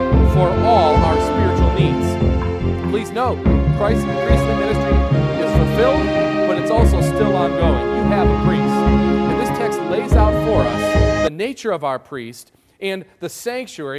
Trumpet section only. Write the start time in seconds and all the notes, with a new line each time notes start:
Already playing: C5
0.12 A4
1.79 A4
3.46 C#5
5.13 D#5
6.79 C#5
7.62 G#4
10.12 D#5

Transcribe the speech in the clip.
for all our spiritual needs. Please note, Christ's priestly ministry is fulfilled, but it's also still ongoing. You have a priest. And this text lays out for us the nature of our priest and the sanctuary